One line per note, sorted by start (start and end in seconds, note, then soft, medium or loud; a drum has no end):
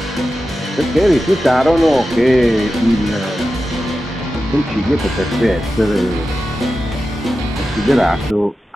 0.00 0.15 G2 medium
0.00 0.16 D3 medium
0.00 0.16 G3 medium
0.00 0.46 B3 medium
0.00 0.48 B4 medium
0.00 crash medium
0.15 0.27 E2 loud
0.15 0.31 G2 medium
0.15 0.31 D3 medium
0.15 0.30 G3 loud
0.15 snare loud
0.15 crash medium
0.31 0.43 G1 medium
0.31 0.45 G2 medium
0.31 0.46 D3 medium
0.31 0.46 G3 loud
0.31 crash medium
0.40 kick medium
0.46 0.63 G2 loud
0.46 0.71 G2 medium
0.46 0.62 D3 loud
0.46 0.62 G3 loud
0.46 0.64 B4 medium
0.46 kick medium
0.46 crash medium
0.52 0.65 B3 medium
0.63 0.79 G2 medium
0.63 0.79 D3 medium
0.63 0.80 G3 loud
0.63 0.80 D5 medium
0.63 crash medium
0.67 0.81 D4 medium
0.80 0.92 D1 medium
0.80 0.95 G2 medium
0.80 0.95 D3 medium
0.80 0.96 G3 medium
0.80 1.12 E4 medium
0.80 1.12 E5 loud
0.80 snare loud
0.80 crash medium
0.96 1.08 F1 medium
0.96 1.12 F2 medium
0.96 1.12 C3 medium
0.96 1.11 F3 loud
0.96 kick loud
0.96 crash loud
1.12 1.24 F1 medium
1.12 1.27 F2 medium
1.12 1.27 C3 loud
1.12 1.28 F3 loud
1.12 1.57 F5 loud
1.12 crash medium
1.16 1.59 F4 medium
1.28 1.40 F1 medium
1.28 1.43 F2 medium
1.28 1.43 C3 medium
1.28 1.42 F3 medium
1.28 crash medium
1.44 1.68 F1 medium
1.44 1.59 F2 medium
1.44 1.59 C3 medium
1.44 1.60 F3 medium
1.44 snare loud
1.44 crash medium
1.60 1.77 F2 medium
1.60 1.77 C3 medium
1.60 1.76 F3 medium
1.60 2.23 F4 medium
1.60 2.21 F5 loud
1.60 crash medium
1.69 kick medium
1.77 2.00 F1 loud
1.77 1.92 F2 medium
1.77 1.92 C3 loud
1.77 1.92 F3 loud
1.77 kick loud
1.77 crash medium
1.93 2.09 F2 medium
1.93 2.09 C3 medium
1.93 2.08 F3 loud
1.93 crash medium
2.09 2.21 F1 medium
2.09 2.24 F2 medium
2.09 2.24 C3 medium
2.09 2.25 F3 medium
2.09 snare loud
2.09 crash medium
2.25 2.37 F1 medium
2.25 2.40 F2 medium
2.25 2.40 C3 medium
2.25 2.41 F3 medium
2.25 crash medium
2.34 kick medium
2.39 2.65 G1 medium
2.39 2.57 G2 loud
2.39 2.56 D3 loud
2.39 2.56 G3 loud
2.39 2.57 D4 medium
2.39 2.57 D5 loud
2.39 kick medium
2.39 crash medium
2.55 2.72 G2 medium
2.55 2.72 D3 medium
2.55 2.73 G3 medium
2.55 3.03 B3 medium
2.55 3.03 B4 medium
2.55 crash medium
2.73 2.86 E2 loud
2.73 2.89 G2 medium
2.73 2.88 D3 medium
2.73 2.88 G3 loud
2.73 snare loud
2.73 crash medium
2.89 3.01 G1 loud
2.89 3.03 G2 medium
2.89 3.04 D3 medium
2.89 3.04 G3 loud
2.89 crash medium
2.98 kick medium
3.04 3.20 G2 loud
3.04 3.29 G2 medium
3.04 3.20 D3 loud
3.04 3.19 G3 loud
3.04 3.22 B3 medium
3.04 3.22 B4 medium
3.04 kick loud
3.04 crash medium
3.20 3.35 G2 medium
3.20 3.36 D3 medium
3.20 3.36 G3 medium
3.20 3.38 D4 medium
3.20 3.36 D5 medium
3.20 crash medium
3.36 3.50 D1 medium
3.36 3.52 G2 medium
3.36 3.52 D3 medium
3.36 3.52 G3 medium
3.36 3.67 F5 loud
3.36 snare loud
3.36 crash medium
3.40 3.69 F4 medium
3.52 3.66 F1 medium
3.52 3.69 F2 loud
3.52 3.69 C3 medium
3.52 3.68 F3 medium
3.52 kick loud
3.52 crash loud
3.68 3.82 F1 loud
3.68 3.83 F2 medium
3.68 3.84 C3 loud
3.68 3.85 F3 loud
3.68 4.16 F4 medium
3.68 4.18 F5 loud
3.68 snare medium
3.85 3.98 F1 medium
3.85 4.01 F2 medium
3.85 4.01 C3 medium
3.85 4.00 F3 loud
3.85 snare medium
4.02 4.26 G#1 loud
4.02 4.17 F2 medium
4.02 4.17 C3 medium
4.02 4.17 F3 medium
4.18 4.33 F2 medium
4.18 4.33 C3 medium
4.18 4.33 F3 medium
4.18 4.80 C#4 medium
4.18 4.79 C#5 medium
4.18 high tom medium
4.33 4.58 A1 medium
4.33 4.49 A2 loud
4.33 4.49 E3 loud
4.33 4.48 A3 loud
4.33 kick loud
4.33 mid tom medium
4.50 4.64 A2 medium
4.50 4.64 E3 medium
4.50 4.65 A3 medium
4.65 4.79 A1 medium
4.65 4.82 A2 medium
4.65 4.81 E3 medium
4.65 4.81 A3 medium
4.65 floor tom loud
4.70 4.84 A3 loud
4.82 4.95 C#2 medium
4.82 4.96 A2 medium
4.82 4.97 E3 medium
4.82 4.97 A3 medium
4.82 floor tom medium
4.97 5.12 D1 loud
4.97 6.13 D2 loud
4.97 6.10 A2 loud
4.97 6.12 D3 loud
4.97 6.11 A3 loud
4.97 5.29 D4 medium
4.97 6.10 F#4 loud
4.97 5.29 D5 medium
4.97 kick loud
4.97 crash loud
5.02 5.64 A2 loud
5.02 5.67 D3 loud
5.16 5.29 D1 medium
5.31 5.45 D2 loud
5.31 5.62 E4 medium
5.31 5.64 E5 loud
5.31 snare loud
5.31 open hi-hat medium
5.47 5.60 D1 medium
5.47 kick medium
5.63 5.76 D1 loud
5.63 6.27 D2 medium
5.63 6.28 A2 medium
5.63 6.25 D4 medium
5.63 6.31 D5 loud
5.63 kick loud
5.63 open hi-hat medium
5.67 6.31 D3 medium
5.79 5.92 A1 loud
5.95 6.09 D1 loud
5.95 snare loud
5.95 open hi-hat medium
6.11 6.25 A1 medium
6.11 6.27 D2 medium
6.11 6.26 A2 medium
6.11 6.28 D3 medium
6.11 6.28 A3 medium
6.11 6.29 F#4 medium
6.11 kick medium
6.27 6.41 D1 loud
6.27 7.40 D2 loud
6.27 7.39 A2 loud
6.27 7.39 D3 medium
6.27 7.39 A3 loud
6.27 6.58 F#4 medium
6.27 7.38 F#4 loud
6.27 6.61 F#5 loud
6.27 kick loud
6.27 open hi-hat medium
6.43 6.57 D1 medium
6.59 6.73 D1 loud
6.59 6.91 E5 loud
6.59 snare loud
6.59 open hi-hat medium
6.63 6.92 E4 medium
6.76 6.89 D1 medium
6.76 kick medium
6.92 7.05 D1 loud
6.92 7.55 D2 medium
6.92 7.56 A2 medium
6.92 7.38 D4 medium
6.92 7.38 D5 medium
6.92 kick loud
6.92 open hi-hat medium
6.96 7.59 D3 medium
7.09 7.22 D1 loud
7.24 7.37 D1 loud
7.24 snare loud
7.24 open hi-hat medium
7.39 7.53 D1 medium
7.39 7.54 D2 medium
7.39 7.54 A2 medium
7.39 7.56 D3 medium
7.39 7.56 A3 medium
7.39 7.56 F#4 medium
7.39 kick medium
7.55 7.69 D1 medium
7.55 8.30 D2 loud
7.55 8.30 A2 loud
7.55 8.30 D3 loud
7.55 8.30 A3 loud
7.55 7.87 D4 medium
7.55 8.30 F#4 loud
7.55 kick loud
7.55 crash loud
7.59 7.88 D5 medium
7.72 7.85 D1 medium
7.88 8.01 D2 loud
7.88 8.20 E4 medium
7.88 8.22 E5 medium
7.88 snare loud
7.88 open hi-hat medium
8.04 8.17 D1 medium
8.04 kick medium
8.19 8.30 D1 medium
8.19 8.30 D2 medium
8.19 8.30 A2 medium
8.19 8.30 D3 loud
8.19 8.30 D4 medium
8.19 8.30 D5 medium
8.19 kick loud
8.19 open hi-hat medium